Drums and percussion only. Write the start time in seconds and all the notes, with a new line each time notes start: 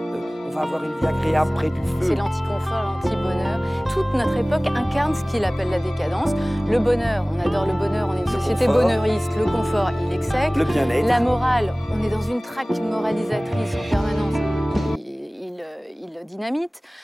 13.11 high tom
13.32 mid tom
13.52 mid tom
13.73 floor tom
13.93 kick, crash
14.34 ride
14.75 snare, ride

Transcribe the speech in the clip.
Euh, on va avoir une vie agréable près du feu. C'est l'anticonfort, l'anti-bonheur. Toute notre époque incarne ce qu'il appelle la décadence. Le bonheur, on adore le bonheur, on est une Le société confort. bonheuriste. Le confort, il exsèque. Le bien-être. La morale, on est dans une traque moralisatrice en permanence. Il, il, euh, il dynamite.